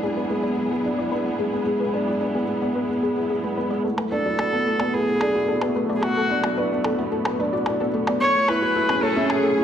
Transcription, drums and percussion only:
3.98 percussion blips
4.39 percussion blips
4.80 percussion blips
5.21 percussion blips
5.62 percussion blips
6.03 percussion blips
6.44 percussion blips
6.84 percussion blips
7.25 percussion blips
7.66 percussion blips
8.07 percussion blips
8.48 percussion blips
8.89 percussion blips
9.30 percussion blips

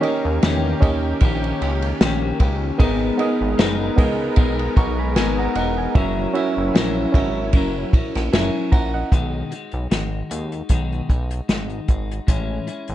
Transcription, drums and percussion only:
0.03 ride
0.43 snare, ride
0.82 kick, ride
1.21 kick, ride
1.44 ride
1.62 ride
1.82 ride
2.01 snare, ride
2.40 kick, ride
2.80 kick, ride
3.19 ride
3.59 snare, ride
3.98 kick, ride
4.36 kick, ride
4.59 ride
4.77 kick, ride
5.16 snare, ride
5.55 ride
5.95 kick, ride
6.35 ride
6.75 snare, ride
7.14 kick, ride
7.53 kick, ride
7.93 kick, ride
8.15 snare, ride
8.33 snare, ride
8.72 kick, ride
9.12 kick, closed hi-hat
9.52 closed hi-hat
9.72 closed hi-hat
9.91 snare, closed hi-hat
10.31 closed hi-hat
10.52 closed hi-hat
10.69 kick, closed hi-hat
10.92 closed hi-hat
11.10 kick, closed hi-hat
11.31 closed hi-hat
11.49 snare, closed hi-hat
11.70 closed hi-hat
11.88 kick, closed hi-hat
12.11 closed hi-hat
12.28 kick, closed hi-hat
12.67 closed hi-hat
12.88 closed hi-hat

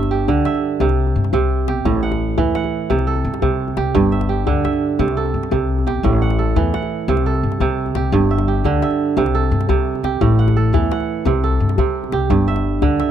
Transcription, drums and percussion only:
0.03 djembe slap, djembe tone
0.12 djembe slap
0.28 djembe slap, djembe tone, djembe bass
0.45 djembe slap
0.54 djembe tone
0.80 djembe tone, djembe bass
0.89 djembe slap
1.07 djembe tone
1.24 djembe slap
1.33 djembe slap, djembe tone, djembe bass
1.51 djembe slap
1.68 djembe slap
1.77 djembe slap
1.85 djembe tone, djembe bass
2.03 djembe slap
2.12 djembe slap, djembe tone
2.20 djembe slap
2.38 djembe slap, djembe tone, djembe bass
2.55 djembe slap
2.64 djembe tone
2.90 djembe tone, djembe bass
2.99 djembe slap
3.16 djembe slap, djembe tone
3.34 djembe slap
3.42 djembe slap, djembe tone, djembe bass
3.51 djembe slap
3.59 djembe slap
3.68 djembe tone
3.77 djembe slap
3.86 djembe slap
3.95 djembe tone, djembe bass
4.12 djembe slap
4.21 djembe slap, djembe tone
4.29 djembe slap
4.47 djembe slap, djembe tone, djembe bass
4.65 djembe slap
4.73 djembe tone
4.99 djembe tone, djembe bass
5.08 djembe slap
5.26 djembe tone
5.43 djembe slap
5.52 djembe slap, djembe tone, djembe bass
5.79 djembe tone
5.88 djembe slap
6.04 djembe tone, djembe bass
6.30 djembe slap, djembe tone
6.56 djembe slap, djembe tone, djembe bass
6.74 djembe slap
6.82 djembe tone
7.08 djembe tone, djembe bass
7.17 djembe slap
7.34 djembe tone
7.52 djembe slap
7.60 djembe slap, djembe tone, djembe bass
7.69 djembe slap
7.78 djembe slap
7.86 djembe tone
7.95 djembe slap
8.03 djembe slap
8.13 djembe tone, djembe bass
8.30 djembe slap
8.38 djembe slap, djembe tone
8.65 djembe slap, djembe tone, djembe bass
8.82 djembe slap
8.91 djembe tone
9.17 djembe tone, djembe bass
9.26 djembe slap
9.43 djembe slap, djembe tone
9.61 djembe slap
9.69 djembe slap, djembe tone, djembe bass
9.87 djembe slap
9.95 djembe tone
10.04 djembe slap
10.21 djembe tone, djembe bass
10.39 djembe slap
10.48 djembe slap, djembe tone
10.57 djembe slap
10.74 djembe slap, djembe tone, djembe bass
10.91 djembe slap
11.00 djembe tone
11.26 djembe tone, djembe bass
11.52 djembe slap, djembe tone
11.69 djembe slap
11.78 djembe slap, djembe tone, djembe bass
11.87 djembe slap
11.95 djembe slap
12.04 djembe tone
12.12 djembe slap
12.21 djembe slap
12.30 djembe tone, djembe bass
12.48 djembe slap
12.56 djembe slap, djembe tone
12.65 djembe slap
12.82 djembe slap, djembe tone, djembe bass
13.00 djembe slap

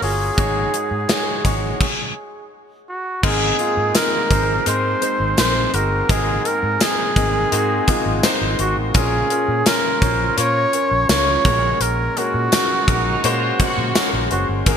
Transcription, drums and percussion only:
0.02 open hi-hat
0.38 kick, closed hi-hat
0.74 closed hi-hat
1.09 snare, closed hi-hat
1.45 kick, closed hi-hat
1.81 kick, crash
3.23 kick, crash
3.59 closed hi-hat
3.95 snare, closed hi-hat, tambourine
4.31 kick, closed hi-hat
4.66 closed hi-hat
5.02 closed hi-hat
5.37 snare, closed hi-hat, tambourine
5.74 closed hi-hat
6.09 kick, closed hi-hat
6.45 closed hi-hat
6.80 snare, closed hi-hat, tambourine
7.16 kick, closed hi-hat
7.52 closed hi-hat
7.88 kick, closed hi-hat
8.23 snare, closed hi-hat, tambourine
8.59 closed hi-hat
8.94 kick, closed hi-hat
9.30 closed hi-hat
9.66 snare, closed hi-hat, tambourine
10.02 kick, closed hi-hat
10.38 closed hi-hat
10.73 closed hi-hat
11.09 snare, closed hi-hat, tambourine
11.45 kick, closed hi-hat
11.81 closed hi-hat
12.17 closed hi-hat
12.52 snare, closed hi-hat, tambourine
12.88 kick, closed hi-hat
13.24 closed hi-hat
13.60 kick, closed hi-hat
13.95 snare, closed hi-hat, tambourine
14.31 closed hi-hat
14.66 kick, closed hi-hat

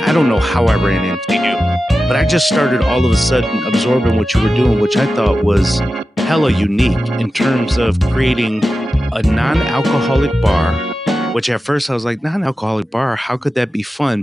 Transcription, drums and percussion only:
0.07 snare, closed hi-hat
0.37 kick
0.68 kick, closed hi-hat
1.29 snare, closed hi-hat
1.90 kick, closed hi-hat
2.21 kick
2.51 snare, closed hi-hat
2.82 kick
3.13 kick, closed hi-hat
3.74 snare, closed hi-hat
4.35 kick, closed hi-hat
4.65 kick
4.95 snare, closed hi-hat
5.26 kick
5.57 kick, closed hi-hat
6.18 snare, closed hi-hat
6.79 kick, closed hi-hat
7.40 snare, closed hi-hat
7.71 kick
8.01 kick, closed hi-hat
8.62 snare, closed hi-hat
8.93 kick
9.24 kick, closed hi-hat
9.54 kick
9.85 snare, closed hi-hat
10.16 kick
10.46 kick, closed hi-hat
11.07 snare, closed hi-hat

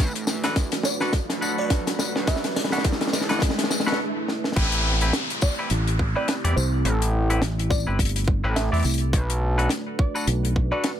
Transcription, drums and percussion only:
0.03 tambourine
0.07 tambourine
0.11 tambourine
0.15 closed hi-hat, tambourine
0.18 tambourine
0.21 tambourine
0.24 tambourine
0.27 snare, tambourine
0.44 snare, closed hi-hat, tambourine
0.56 kick, snare, closed hi-hat, tambourine
0.72 snare, closed hi-hat, tambourine
0.83 snare, tambourine
1.00 snare, tambourine
1.13 kick, snare, closed hi-hat, tambourine
1.30 snare, closed hi-hat
1.42 tambourine
1.58 tambourine
1.70 kick, snare, closed hi-hat, tambourine
1.87 snare, closed hi-hat, tambourine
1.99 snare, tambourine
2.16 snare
2.27 kick, snare, closed hi-hat, tambourine
2.36 snare
2.44 snare, closed hi-hat
2.50 snare
2.56 snare, tambourine
2.59 snare
2.64 snare
2.70 snare
2.72 snare, closed hi-hat, tambourine
2.78 snare
2.84 kick, snare, closed hi-hat, tambourine
2.92 snare
3.01 snare, closed hi-hat, tambourine
3.07 snare
3.13 snare, tambourine
3.21 snare
3.29 snare, closed hi-hat, tambourine
3.39 snare
3.42 kick, snare, closed hi-hat, tambourine
3.49 snare
3.58 snare, closed hi-hat, tambourine
3.64 snare
3.70 snare, tambourine
3.80 snare
3.87 snare, tambourine
3.92 snare
4.28 snare
4.44 snare
4.52 snare
4.56 kick, closed hi-hat, crash
4.62 snare
4.72 closed hi-hat
5.01 closed hi-hat
5.13 snare, closed hi-hat
5.30 closed hi-hat
5.41 kick, tambourine
5.70 closed hi-hat
5.88 closed hi-hat
5.99 kick
6.28 snare, closed hi-hat
6.45 snare, closed hi-hat
6.57 tambourine
6.85 closed hi-hat
7.02 closed hi-hat
7.30 closed hi-hat
7.42 snare, closed hi-hat
7.59 closed hi-hat
7.71 kick, snare, tambourine
7.99 kick, closed hi-hat
8.05 closed hi-hat
8.09 closed hi-hat
8.16 closed hi-hat
8.19 closed hi-hat
8.24 kick, closed hi-hat
8.56 snare, closed hi-hat
8.74 closed hi-hat
8.77 closed hi-hat
8.80 closed hi-hat
8.83 closed hi-hat, tambourine
8.85 closed hi-hat
8.89 closed hi-hat
8.94 closed hi-hat
8.98 closed hi-hat
9.13 kick, closed hi-hat
9.30 closed hi-hat
9.59 closed hi-hat
9.69 snare, closed hi-hat
9.99 kick
10.15 tambourine
10.27 closed hi-hat
10.45 closed hi-hat
10.56 kick
10.84 snare, closed hi-hat

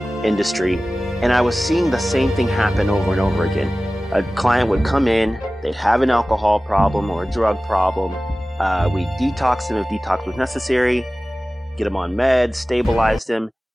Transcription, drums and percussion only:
0.72 taiko
1.22 taiko
2.23 taiko
2.74 taiko
3.25 taiko
4.26 taiko low-mid
4.43 taiko low-mid
4.59 taiko low
4.76 taiko
5.27 taiko
6.27 taiko
6.78 taiko
7.28 taiko
8.29 taiko
8.80 taiko
9.31 taiko
10.33 taiko
12.85 taiko

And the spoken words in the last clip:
industry, and I was seeing the same thing happen over and over again. A client would come in, they'd have an alcohol problem or a drug problem. Uh, we detox them if detox was necessary, get them on meds, stabilize them,